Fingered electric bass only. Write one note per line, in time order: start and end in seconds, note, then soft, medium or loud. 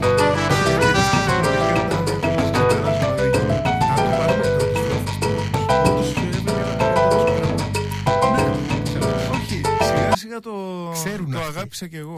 0.00 0.60 G1 loud
0.65 1.10 C2 loud
1.13 1.86 A1 medium
1.91 2.21 G1 medium
2.23 2.38 F#1 medium
2.39 3.12 G1 medium
3.17 3.62 C2 medium
3.65 4.38 A1 medium
4.44 4.88 G1 medium
4.90 5.64 G1 medium
5.69 6.14 C2 medium
6.17 6.90 A1 medium
6.96 7.25 G1 medium
7.27 7.42 F#1 medium
7.43 8.17 G1 medium
8.22 8.66 C2 medium
8.70 9.43 A1 medium
9.49 9.78 G1 medium
9.80 9.95 F#1 medium
9.96 10.15 G1 loud